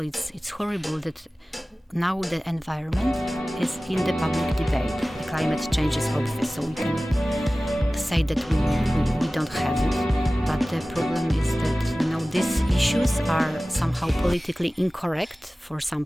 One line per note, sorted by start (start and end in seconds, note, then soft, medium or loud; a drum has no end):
0.14 closed hi-hat medium
0.83 closed hi-hat medium
1.53 closed hi-hat medium
2.23 closed hi-hat medium
2.92 3.74 E2 medium
2.92 3.74 G3 medium
2.92 3.74 A3 medium
2.92 3.75 B3 medium
2.92 3.75 D4 medium
2.92 3.75 F#4 loud
2.92 kick loud
2.92 closed hi-hat medium
3.13 closed hi-hat soft
3.27 closed hi-hat medium
3.48 closed hi-hat soft
3.63 snare loud
3.82 closed hi-hat medium
3.95 5.26 E2 loud
3.95 5.26 G3 medium
3.95 5.26 A3 medium
3.95 5.26 B3 medium
3.95 5.27 D4 medium
3.95 5.27 F#4 loud
3.95 closed hi-hat medium
4.18 closed hi-hat soft
4.33 closed hi-hat medium
4.51 kick medium
4.51 closed hi-hat soft
4.67 kick medium
4.67 closed hi-hat medium
4.88 closed hi-hat medium
5.03 snare loud
5.22 closed hi-hat medium
5.37 5.69 E2 medium
5.37 5.69 G3 medium
5.37 5.70 A3 medium
5.37 5.70 B3 medium
5.37 5.70 D4 medium
5.37 5.70 F#4 medium
5.37 closed hi-hat medium
5.58 closed hi-hat medium
5.70 6.52 A2 loud
5.70 6.53 G3 medium
5.70 6.53 B3 medium
5.70 6.53 C4 medium
5.70 6.54 E4 loud
5.70 kick loud
5.70 closed hi-hat medium
5.92 closed hi-hat soft
6.07 closed hi-hat medium
6.27 closed hi-hat soft
6.42 snare loud
6.61 closed hi-hat medium
6.77 7.11 A2 loud
6.77 7.12 G3 medium
6.77 7.12 B3 medium
6.77 7.12 C4 medium
6.77 7.13 E4 loud
6.77 closed hi-hat medium
6.97 closed hi-hat soft
7.11 8.25 F#3 medium
7.11 8.25 A3 medium
7.11 8.26 B3 medium
7.11 8.26 D4 loud
7.11 kick medium
7.11 closed hi-hat medium
7.32 closed hi-hat soft
7.46 kick loud
7.46 closed hi-hat medium
7.67 closed hi-hat medium
7.81 kick medium
8.16 kick medium
8.36 snare medium
8.50 9.08 E1 loud
8.50 9.32 E2 loud
8.50 9.32 G3 medium
8.50 9.33 A3 medium
8.50 9.33 B3 medium
8.50 9.33 D4 medium
8.50 9.33 F#4 loud
8.50 kick loud
8.50 closed hi-hat medium
8.72 closed hi-hat soft
8.86 closed hi-hat medium
9.06 closed hi-hat soft
9.21 snare loud
9.40 closed hi-hat medium
9.53 10.84 E2 loud
9.53 10.84 G3 medium
9.53 10.84 A3 medium
9.53 10.85 B3 medium
9.53 10.85 D4 medium
9.53 10.85 F#4 loud
9.53 closed hi-hat medium
9.76 9.88 G1 medium
9.76 closed hi-hat medium
9.91 closed hi-hat medium
10.09 muted upright bass stroke soft
10.09 kick medium
10.09 closed hi-hat soft
10.25 10.54 G1 medium
10.25 kick medium
10.25 closed hi-hat medium
10.46 closed hi-hat medium
10.61 snare loud
10.81 closed hi-hat medium
10.95 11.28 E2 medium
10.95 11.27 G3 medium
10.95 11.28 A3 medium
10.95 11.28 B3 medium
10.95 11.28 D4 medium
10.95 11.29 F#4 medium
10.95 closed hi-hat medium
11.16 closed hi-hat medium
11.28 11.87 A1 loud
11.28 12.11 A2 loud
11.28 12.11 G3 medium
11.28 12.11 B3 medium
11.28 12.11 C4 medium
11.28 12.12 E4 loud
11.28 kick loud
11.28 closed hi-hat medium
11.51 closed hi-hat soft
11.65 closed hi-hat medium
11.85 closed hi-hat soft
12.00 snare loud
12.19 closed hi-hat medium
12.35 12.70 A2 loud
12.35 12.70 G3 medium
12.35 12.70 B3 medium
12.35 12.70 C4 medium
12.35 12.71 E4 loud
12.35 closed hi-hat medium
12.55 12.67 C2 medium
12.55 closed hi-hat medium
12.69 12.86 B1 loud
12.69 13.83 F#3 medium
12.69 13.83 A3 medium
12.69 13.84 B3 medium
12.69 13.84 D4 loud
12.69 kick medium
12.69 closed hi-hat medium
12.90 closed hi-hat soft
13.04 13.33 A1 medium
13.04 kick loud
13.04 closed hi-hat medium
13.25 closed hi-hat medium
13.40 snare loud
13.60 closed hi-hat medium
13.75 13.90 B1 medium
13.75 closed hi-hat medium
13.95 closed hi-hat soft
14.08 14.34 E1 loud
14.08 14.34 E2 loud
14.08 14.34 G3 medium
14.08 14.34 A3 medium
14.08 14.34 B3 medium
14.08 14.34 D4 loud
14.08 14.34 F#4 loud
14.08 kick loud
14.08 closed hi-hat medium
14.30 closed hi-hat soft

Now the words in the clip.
It's it's horrible that now the environment is in the public debate. The climate change is obvious, so we cannot say that we, we, we don't have it. But the problem is that you know these issues are somehow politically incorrect for some